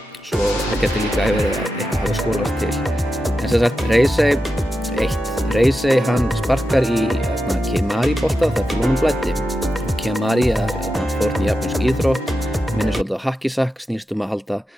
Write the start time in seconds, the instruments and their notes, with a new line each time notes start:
0.32 log drum bass G1, grand piano G3 D4 F4 A4 C5, string machine G3 C4 F4, kick, crash, downlifter, shaker
0.47 shaker
0.60 shaker
0.72 log drum bass F1, grand piano G3 D4 F4 A4 C5, cross-stick, shaker
0.86 kick, shaker
1.00 shaker
1.12 log drum bass G1, grand piano G3 D4 F4 A4 D5, shaker
1.26 cross-stick, shaker
1.39 kick, shaker
1.53 shaker
1.66 cross-stick, shaker
1.80 grand piano E5 A5, shaker
1.92 log drum bass F1, grand piano D5 G5, kick, shaker
2.06 grand piano A4 E5, cross-stick, mid tom, shaker
2.19 log drum bass G1, grand piano A4 D5, cross-stick, shaker
2.33 grand piano G4 C5, shaker
2.44 log drum bass D2, grand piano D3 D4 E4 G4 C5, string machine D3 E4 G4, kick, shaker
2.59 shaker
2.72 shaker
2.85 log drum bass D2, grand piano D3 D4 E4 G4 D5, cross-stick, shaker
2.99 kick, shaker
3.12 shaker
3.25 log drum bass C2, shaker
3.39 cross-stick, shaker
3.52 kick, shaker
3.66 cross-stick, shaker
3.78 log drum bass C2, grand piano F#5 B5, snare, shaker
3.92 shaker
4.05 log drum bass A#1, grand piano E5 A5, kick, shaker
4.18 grand piano D5 G5, cross-stick, mid tom, shaker
4.30 log drum bass A1, grand piano A3 E4 G4 B4 D5, string machine A3 D4, cross-stick, shaker
4.45 log drum bass G1, snare, shaker
4.58 log drum bass A1, kick, shaker
4.72 shaker
4.84 shaker
4.97 log drum bass G1, grand piano A3 E4 G4 B4 C#5, cross-stick, shaker
5.11 kick, shaker
5.25 shaker
5.36 log drum bass A1, grand piano A3 E4 G4 B4 C#5, shaker
5.51 cross-stick, shaker
5.64 kick, shaker
5.78 shaker
5.89 grand piano A3 E4 G4 B4 C#5, cross-stick, shaker
6.05 shaker
6.17 log drum bass G1, kick, shaker
6.31 cross-stick, mid tom, shaker
6.44 log drum bass A1, cross-stick, shaker
6.58 shaker
6.69 log drum bass C2, grand piano C3 C4 F4 A#4 D5, string machine C3 A#3 F4, kick, shaker
6.84 shaker
6.97 shaker
7.09 log drum bass C2, grand piano C3 C4 F4 A#4 E5, cross-stick, shaker
7.19 grand piano F5
7.23 kick, shaker
7.37 shaker
7.50 log drum bass A#1, shaker
7.64 shaker
7.76 kick, shaker
7.90 cross-stick, shaker
8.03 log drum bass A#1, snare, shaker
8.17 snare, shaker
8.30 log drum bass C2, grand piano A#4 E5, kick, shaker
8.43 grand piano C5 F5, cross-stick, mid tom, shaker
8.56 log drum bass A#1, grand piano D5 G5, kick, cross-stick, shaker
8.70 log drum bass G1, grand piano F5 A#5, snare, shaker
8.82 log drum bass G1, grand piano G3 D4 F4 A4 C5, string machine G3 C4, shaker
8.97 shaker
9.09 shaker
9.22 log drum bass F1, grand piano G3 D4 F4 A4 C5, cross-stick, shaker
9.36 shaker
9.50 shaker
9.61 log drum bass G1, grand piano G3 D4 F4 A4 D5, shaker
9.76 cross-stick, shaker
9.89 kick, shaker
10.03 shaker
10.16 cross-stick, shaker
10.29 shaker
10.42 log drum bass F1, grand piano C5 F5, kick, shaker
10.56 grand piano D5 G5, cross-stick, mid tom, shaker
10.68 log drum bass G1, grand piano E5 A5, cross-stick, shaker
10.82 grand piano C5 F5, shaker
10.94 log drum bass D2, grand piano D3 D4 E4 G4 C5, string machine D3 E4 G4, kick, shaker
11.09 shaker
11.22 shaker
11.34 log drum bass D2, grand piano D3 D4 E4 G4 C5, cross-stick, shaker
11.48 kick, shaker
11.62 shaker
11.75 log drum bass C2, shaker
11.88 cross-stick, shaker
12.01 kick, shaker
12.15 cross-stick, shaker
12.27 log drum bass C2, grand piano D3 D4 E4 G4 C5, snare, shaker
12.42 shaker
12.54 log drum bass A#1, kick, shaker
12.68 cross-stick, mid tom, shaker
12.80 log drum bass A1, grand piano A3 E4 G4 B4 D5, string machine A3 D4, cross-stick, shaker
12.95 log drum bass G1, snare, shaker